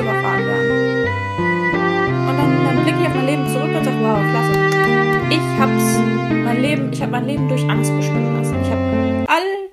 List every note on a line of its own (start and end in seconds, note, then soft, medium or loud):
0.00 1.01 C3 soft
0.00 0.58 C4 soft
0.00 0.39 G4 soft
0.37 0.92 G3 soft
0.37 1.07 A#4 medium
0.70 1.05 C4 soft
1.04 2.04 G2 soft
1.04 1.76 B4 soft
1.38 1.71 F3 soft
1.73 2.04 F3 soft
1.73 2.04 D4 soft
1.73 2.11 G4 medium
2.07 3.09 C3 soft
2.07 3.16 F4 medium
2.42 2.75 D#3 soft
2.77 3.08 D#3 soft
2.77 3.09 D#4 soft
3.11 4.13 D3 soft
3.11 4.18 F#4 soft
3.46 3.79 A3 soft
3.80 4.12 A3 soft
3.80 4.13 D4 soft
4.15 5.19 D#3 soft
4.15 5.22 G4 medium
4.51 4.85 G3 soft
4.87 5.19 G3 soft
4.87 5.19 A#3 soft
5.22 7.34 C3 soft
5.22 6.32 F4 medium
5.58 6.15 A3 soft
5.94 6.30 A#3 soft
6.30 6.87 A3 soft
6.30 6.66 D#4 soft
6.66 7.23 D#3 soft
7.01 7.38 A3 soft
7.37 8.49 D3 soft
7.37 8.54 D4 medium
7.75 8.13 G3 soft
8.14 8.49 G3 soft
8.14 8.50 A#3 soft
8.52 9.26 F#2 soft
8.52 9.26 C4 soft
8.92 9.26 A3 soft